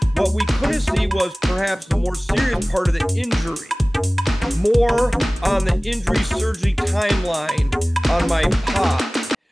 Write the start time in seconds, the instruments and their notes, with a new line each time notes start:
0.02 kick, closed hi-hat
0.16 fm bass D2, closed hi-hat
0.26 open hi-hat
0.40 closed hi-hat, high woodblock
0.49 kick, snare, closed hi-hat
0.63 fm bass F#1, snare, closed hi-hat
0.73 open hi-hat
0.87 fm bass D2, closed hi-hat
0.96 fm bass D2, kick, closed hi-hat
1.11 closed hi-hat, high woodblock
1.20 open hi-hat, high woodblock
1.35 closed hi-hat
1.43 kick, snare, closed hi-hat
1.58 closed hi-hat
1.67 open hi-hat
1.82 closed hi-hat
1.91 fm bass F#1, kick, closed hi-hat
2.06 closed hi-hat
2.15 open hi-hat
2.29 fm bass F#1, closed hi-hat
2.38 kick, snare, closed hi-hat
2.53 fm bass E1
2.62 open hi-hat
2.76 closed hi-hat
2.85 kick, closed hi-hat
3.00 fm bass F#2, closed hi-hat
3.09 open hi-hat
3.24 closed hi-hat
3.32 kick, snare, closed hi-hat
3.47 closed hi-hat
3.56 open hi-hat
3.71 closed hi-hat, high woodblock
3.80 kick, closed hi-hat
3.94 fm bass F#2, closed hi-hat
4.04 open hi-hat
4.18 closed hi-hat, high woodblock
4.27 kick, snare, closed hi-hat
4.41 fm bass A1, snare, closed hi-hat
4.51 open hi-hat
4.65 closed hi-hat
4.74 kick, closed hi-hat
4.89 fm bass F#1, closed hi-hat, high woodblock
4.98 open hi-hat, high woodblock
5.13 fm bass A1, closed hi-hat
5.21 kick, snare, closed hi-hat
5.36 closed hi-hat
5.45 fm bass F#1, open hi-hat
5.60 closed hi-hat
5.69 fm bass E1, kick, closed hi-hat
5.83 closed hi-hat
5.92 open hi-hat
6.07 fm bass E1, closed hi-hat
6.16 kick, snare, closed hi-hat
6.31 fm bass D2
6.40 open hi-hat
6.54 closed hi-hat
6.63 kick, closed hi-hat
6.78 fm bass E2, closed hi-hat
6.87 open hi-hat
7.02 closed hi-hat
7.10 kick, snare, closed hi-hat
7.25 closed hi-hat
7.34 open hi-hat
7.49 closed hi-hat, high woodblock
7.58 kick, closed hi-hat
7.72 fm bass E2, closed hi-hat
7.81 open hi-hat
7.96 closed hi-hat, high woodblock
8.05 kick, snare, closed hi-hat
8.19 fm bass A1, snare, closed hi-hat
8.29 open hi-hat
8.43 fm bass E1, closed hi-hat
8.52 kick, snare, closed hi-hat
8.67 snare, closed hi-hat, high woodblock
8.76 fm bass E2, open hi-hat, high woodblock
8.84 snare
8.91 closed hi-hat
9.00 snare, closed hi-hat
9.14 snare, closed hi-hat
9.23 open hi-hat
9.31 snare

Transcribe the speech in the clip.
What we couldn't see was perhaps the more serious part of the injury. More on the injury surgery timeline on my pod.